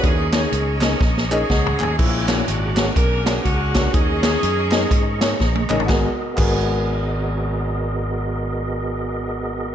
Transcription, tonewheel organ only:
0, 0, Header, 1, 2, 480
1, 0, Start_track
1, 0, Key_signature, 5, "minor"
1, 0, Tempo, 488202
1, 37, Time_signature, 4, 2, 24, 8
1, 9580, End_track
2, 0, Start_track
2, 0, Title_t, "Tonewheel organ"
2, 0, Program_c, 0, 16
2, 0, Note_on_c, 0, 82, 60
2, 26, Note_on_c, 0, 85, 69
2, 29, Note_on_c, 0, 75, 60
2, 30, Note_on_c, 0, 68, 67
2, 1914, Note_off_c, 0, 82, 0
2, 1929, Note_off_c, 0, 85, 0
2, 1930, Note_off_c, 0, 75, 0
2, 1931, Note_off_c, 0, 68, 0
2, 1953, Note_on_c, 0, 86, 76
2, 1954, Note_on_c, 0, 68, 67
2, 1954, Note_on_c, 0, 82, 57
2, 1955, Note_on_c, 0, 78, 60
2, 3852, Note_off_c, 0, 68, 0
2, 3852, Note_off_c, 0, 86, 0
2, 3853, Note_off_c, 0, 78, 0
2, 3876, Note_on_c, 0, 75, 64
2, 3878, Note_on_c, 0, 68, 64
2, 3878, Note_on_c, 0, 85, 73
2, 5753, Note_off_c, 0, 82, 0
2, 5774, Note_off_c, 0, 75, 0
2, 5775, Note_off_c, 0, 68, 0
2, 5776, Note_off_c, 0, 85, 0
2, 5795, Note_on_c, 0, 66, 55
2, 5798, Note_on_c, 0, 59, 67
2, 5798, Note_on_c, 0, 70, 63
2, 5799, Note_on_c, 0, 68, 62
2, 5800, Note_on_c, 0, 75, 73
2, 9580, Note_off_c, 0, 59, 0
2, 9580, Note_off_c, 0, 66, 0
2, 9580, Note_off_c, 0, 68, 0
2, 9580, Note_off_c, 0, 70, 0
2, 9580, Note_off_c, 0, 75, 0
2, 9580, End_track
0, 0, End_of_file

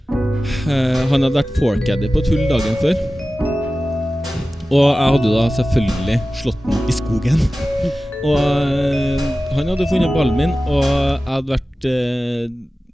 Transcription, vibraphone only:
0, 0, Header, 1, 2, 480
1, 0, Start_track
1, 0, Key_signature, 5, "minor"
1, 0, Tempo, 823045
1, 68, Time_signature, 4, 2, 24, 8
1, 6581, End_track
2, 0, Start_track
2, 0, Title_t, "Vibraphone"
2, 0, Program_c, 0, 11
2, 567, Note_on_c, 0, 71, 57
2, 836, Note_off_c, 0, 71, 0
2, 842, Note_on_c, 0, 67, 39
2, 886, Note_off_c, 0, 67, 0
2, 903, Note_on_c, 0, 68, 55
2, 1047, Note_off_c, 0, 68, 0
2, 1058, Note_on_c, 0, 71, 66
2, 1377, Note_off_c, 0, 71, 0
2, 1379, Note_on_c, 0, 73, 69
2, 1859, Note_off_c, 0, 73, 0
2, 1863, Note_on_c, 0, 75, 67
2, 2005, Note_off_c, 0, 75, 0
2, 2014, Note_on_c, 0, 76, 80
2, 2455, Note_off_c, 0, 76, 0
2, 2814, Note_on_c, 0, 78, 75
2, 2946, Note_off_c, 0, 78, 0
2, 2966, Note_on_c, 0, 76, 70
2, 3736, Note_off_c, 0, 76, 0
2, 4415, Note_on_c, 0, 73, 59
2, 4733, Note_off_c, 0, 73, 0
2, 4738, Note_on_c, 0, 69, 59
2, 4881, Note_off_c, 0, 69, 0
2, 4885, Note_on_c, 0, 73, 66
2, 5207, Note_on_c, 0, 75, 72
2, 5209, Note_off_c, 0, 73, 0
2, 5692, Note_off_c, 0, 75, 0
2, 5697, Note_on_c, 0, 76, 67
2, 5841, Note_off_c, 0, 76, 0
2, 5854, Note_on_c, 0, 78, 71
2, 6295, Note_off_c, 0, 78, 0
2, 6581, End_track
0, 0, End_of_file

